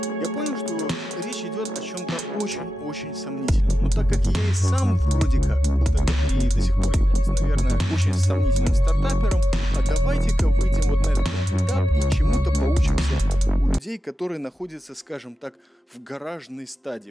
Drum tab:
HH |x-x-x-xxx-xxx--x|x-x-x-xx--------|x-x-x-xxx-xxx--x|x-x-x-xxx-xxx--x|
SD |--------o-------|---o------------|--------o-------|--------o-------|
BD |----------------|----------------|o---------------|o-----o---------|

HH |x-x-x-xxx-xxx--x|x-x-x-xxx-xxx--x|x-x-x-xxx-xxx--x|x-x-x-xxx-xxx--x|
SD |--------o-------|--------o-------|--------o-------|--------o-------|
BD |o---------------|o-----o---------|o---------------|o-----o---------|